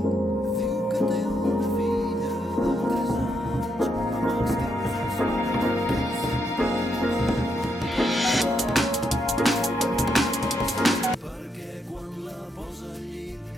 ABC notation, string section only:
X:1
M:4/4
L:1/8
Q:"Swing 16ths" 1/4=172
K:Bbm
V:1 name="String section"
[Bbc']8- | [Bbc']8 | [Ef]8- | [Ef]8- |
[Ef]8- | [Ef]8 | [DBac']8- | [DBac']8 |]